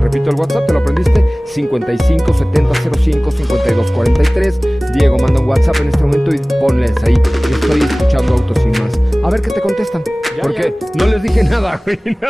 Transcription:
0.00 0.66 C#3 loud
0.12 0.48 G#4 medium
0.12 closed hi-hat medium
0.31 closed hi-hat soft
0.37 closed hi-hat soft
0.44 closed hi-hat soft
0.50 0.64 C#5 loud
0.50 closed hi-hat medium
0.69 1.05 C#2 loud
0.69 1.04 B4 medium
0.69 closed hi-hat loud
0.87 closed hi-hat medium
0.97 cross-stick medium
1.06 1.15 C#2 loud
1.06 1.59 A#4 medium
1.06 kick loud
1.06 closed hi-hat medium
1.15 1.24 C#2 loud
1.15 kick loud
1.62 1.77 G#4 medium
1.81 1.96 F#4 medium
2.00 2.27 B1 loud
2.00 2.14 C#5 loud
2.00 kick loud
2.00 closed hi-hat medium
2.19 2.54 B4 medium
2.19 closed hi-hat medium
2.28 2.55 F#2 loud
2.28 kick medium
2.37 closed hi-hat medium
2.56 2.92 B2 loud
2.56 3.09 A#4 medium
2.56 kick loud
2.56 closed hi-hat medium
2.75 clap loud
2.75 closed hi-hat medium
2.94 3.66 B1 loud
2.94 kick loud
2.94 closed hi-hat medium
3.12 3.48 G#4 medium
3.12 closed hi-hat medium
3.31 closed hi-hat soft
3.37 closed hi-hat soft
3.44 closed hi-hat soft
3.50 3.64 C#5 loud
3.50 closed hi-hat medium
3.69 4.05 F#2 loud
3.69 4.04 B4 medium
3.69 closed hi-hat loud
3.87 closed hi-hat medium
4.06 4.15 B1 loud
4.06 4.59 A#4 medium
4.06 kick loud
4.06 closed hi-hat medium
4.15 4.96 B1 loud
4.15 kick loud
4.25 clap loud
4.25 closed hi-hat medium
4.44 closed hi-hat medium
4.63 4.77 G#4 medium
4.63 closed hi-hat medium
4.81 4.95 F#4 medium
4.81 closed hi-hat soft
4.81 open hi-hat soft
4.87 closed hi-hat soft
4.94 closed hi-hat soft
5.00 5.27 C#2 loud
5.00 5.14 C#5 loud
5.00 kick loud
5.00 closed hi-hat medium
5.18 5.54 B4 medium
5.18 closed hi-hat loud
5.28 5.55 G#2 loud
5.28 kick medium
5.37 closed hi-hat medium
5.56 5.92 C#2 loud
5.56 6.09 A#4 medium
5.56 kick loud
5.56 closed hi-hat medium
5.75 clap loud
5.75 closed hi-hat medium
5.94 6.66 C#3 loud
5.94 kick loud
5.94 closed hi-hat medium
6.12 6.48 G#4 medium
6.12 closed hi-hat medium
6.31 closed hi-hat soft
6.37 closed hi-hat soft
6.44 closed hi-hat soft
6.50 6.64 C#5 loud
6.50 closed hi-hat medium
6.69 7.05 C#2 loud
6.69 7.04 B4 medium
6.69 closed hi-hat medium
6.87 closed hi-hat medium
6.97 cross-stick loud
7.06 7.15 C#2 loud
7.06 7.59 A#4 medium
7.06 kick loud
7.06 closed hi-hat medium
7.15 7.96 C#2 loud
7.15 kick loud
7.25 snare medium
7.25 closed hi-hat medium
7.34 snare medium
7.44 snare medium
7.44 closed hi-hat medium
7.53 snare medium
7.62 7.77 G#4 medium
7.62 snare medium
7.62 closed hi-hat medium
7.72 snare medium
7.81 7.96 F#4 medium
7.81 snare loud
7.81 closed hi-hat medium
7.87 snare loud
7.87 closed hi-hat soft
7.94 closed hi-hat soft
8.00 8.27 B1 loud
8.00 8.14 C#5 medium
8.00 kick loud
8.00 closed hi-hat medium
8.18 8.54 B4 medium
8.18 closed hi-hat medium
8.28 8.55 F#2 loud
8.28 kick medium
8.37 closed hi-hat medium
8.56 8.92 B2 loud
8.56 9.09 A#4 medium
8.56 kick medium
8.56 closed hi-hat medium
8.75 clap loud
8.75 closed hi-hat medium
8.94 9.48 B1 loud
8.94 kick medium
8.94 closed hi-hat medium
9.12 9.47 G#4 medium
9.12 closed hi-hat medium
9.31 closed hi-hat soft
9.37 closed hi-hat soft
9.44 closed hi-hat soft
9.50 9.64 C#5 loud
9.50 closed hi-hat medium
9.68 10.04 B4 medium
9.68 closed hi-hat medium
9.87 closed hi-hat medium
10.06 10.59 A#4 medium
10.06 closed hi-hat medium
10.25 clap loud
10.25 closed hi-hat medium
10.44 closed hi-hat medium
10.62 10.77 G#4 medium
10.62 closed hi-hat medium
10.81 10.96 F#4 medium
10.81 closed hi-hat soft
10.81 open hi-hat soft
10.87 closed hi-hat soft
10.94 closed hi-hat soft
11.00 11.10 B1 loud
11.00 11.10 F#4 medium
11.00 kick loud
11.00 snare medium
11.28 11.63 B1 loud
11.28 11.45 F#4 medium
11.28 kick loud
11.28 crash medium

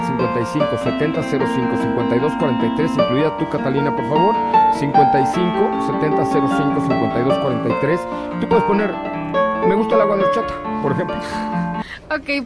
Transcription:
0.00 0.57 A#2 medium
0.00 0.60 F3 medium
0.00 0.40 A#3 medium
0.00 0.19 F4 medium
0.00 0.18 A#4 medium
0.19 0.61 F4 medium
0.19 0.58 C5 loud
0.41 0.61 A#3 medium
0.60 2.94 A#2 medium
0.60 0.86 D5 loud
0.81 1.20 C4 medium
0.86 1.12 E5 loud
1.02 1.78 E4 medium
1.14 1.39 C5 medium
1.22 1.61 C4 medium
1.40 2.18 A#3 medium
1.40 2.15 A#4 medium
1.62 1.98 C4 medium
1.80 2.58 E4 medium
1.99 2.39 C4 medium
2.19 2.98 A#3 medium
2.40 2.78 C4 medium
2.59 2.98 E4 medium
2.80 2.99 C4 medium
2.98 5.30 G2 medium
2.98 4.12 D5 loud
3.19 3.76 A#4 medium
3.38 3.96 E4 medium
3.58 4.15 A#3 medium
3.77 4.15 A#4 medium
3.97 4.74 E4 medium
4.15 4.93 A#3 medium
4.15 4.53 A#5 loud
4.34 5.13 D3 medium
4.54 5.33 A#4 medium
4.54 4.74 A5 loud
4.75 4.94 E4 medium
4.94 5.33 A#3 medium
4.94 5.32 G5 loud
5.14 5.33 D3 medium
5.33 7.66 A2 medium
5.33 6.48 E5 loud
5.54 5.92 G4 medium
5.72 6.30 C#4 medium
5.92 6.49 G3 medium
6.11 6.90 G4 medium
6.31 7.09 C#4 medium
6.50 7.28 G3 medium
6.50 6.89 F5 medium
6.70 7.49 E3 medium
6.90 7.70 G4 medium
6.90 7.28 E5 loud
7.10 7.70 C#4 medium
7.29 7.70 G3 medium
7.29 7.68 D5 loud
7.50 7.70 E3 medium
7.70 8.48 A#2 medium
7.70 8.47 C5 medium
7.89 8.50 F4 medium
8.11 8.51 D4 medium
8.31 8.51 F3 medium
8.51 9.31 G2 medium
8.51 8.77 A#4 medium
8.72 9.34 E4 medium
8.79 9.04 E5 loud
8.92 9.34 D4 medium
9.05 9.32 E5 medium
9.13 9.34 E3 soft
9.34 10.17 A2 medium
9.34 9.61 C#5 medium
9.55 10.19 E4 medium
9.62 9.89 A4 medium
9.77 10.20 A3 medium
9.91 10.19 C#5 medium
9.99 10.20 E3 soft
10.20 11.82 D3 medium
10.20 11.05 C#5 medium
10.42 11.07 F4 soft
10.64 11.30 A3 soft
10.87 11.51 F3 soft
11.08 11.82 F4 soft
11.08 11.82 D5 medium
11.31 11.73 A3 soft
11.52 11.82 F3 soft
11.74 11.82 A3 soft

